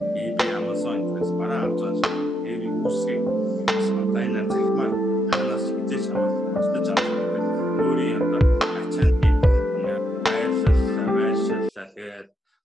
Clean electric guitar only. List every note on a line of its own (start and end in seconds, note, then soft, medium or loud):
0.00 0.80 D4 medium
0.39 1.00 F4 medium
0.60 1.83 D5 medium
0.81 2.03 D4 medium
1.02 1.61 F4 medium
1.62 2.86 F4 medium
2.04 2.64 D4 medium
2.65 2.86 D4 medium
2.86 4.08 G4 medium
3.68 4.29 A4 medium
3.89 5.12 C5 medium
4.09 5.32 G4 medium
4.30 4.91 A4 medium
4.92 6.15 A4 medium
5.33 5.93 G4 medium
5.94 6.15 G4 medium
6.15 7.37 D4 medium
6.97 7.58 F4 medium
7.18 8.41 D5 medium
7.38 8.60 D4 medium
7.59 8.19 F4 medium
8.20 9.43 F4 medium
8.62 9.22 D4 medium
9.23 9.44 D4 medium
9.44 10.65 G4 medium
10.26 10.87 A4 medium
10.46 11.69 C5 medium
10.67 11.69 G4 medium
10.88 11.48 A4 medium
11.49 11.69 A4 medium